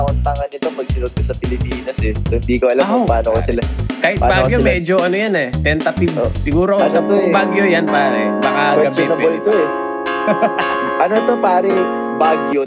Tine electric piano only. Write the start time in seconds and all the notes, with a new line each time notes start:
6.78 G#3 C#4 D#4 F#4 C#5
7.33 G#3 C#4 D#4 F#4 C5
7.87 G#3 C#4 D#4 F#4 C5
7.95 C#5
8.42 G#3 C#4 D#4 F#4 C#5
8.97 C#4 F4 G#4 C5 C#5
9.51 C#4 E4 G#4 C5 C#5
9.58 F4
10.06 C#4 F4 G#4 C5 C#5
10.61 C#4 F4 G#4 C5 C#5
11.15 A#3 C#4 F4 G#4 C#5
11.70 A#3 C#4 F4 G#4 C5
11.77 C#5
12.24 A#3 C#4 F4 G#4 C#5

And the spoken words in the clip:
akong tanga nito pag sinuot ko sa Pilipinas eh. So, hindi ko alam kung Oh, paano ko sila. Kahit Paano Baguio, sila- medyo ano yan eh. Tentative. Oh. Siguro, Ano sa kung eh? Baguio yan, pare. Baka gabi pwede to pa. eh. ano to pare, Baguio,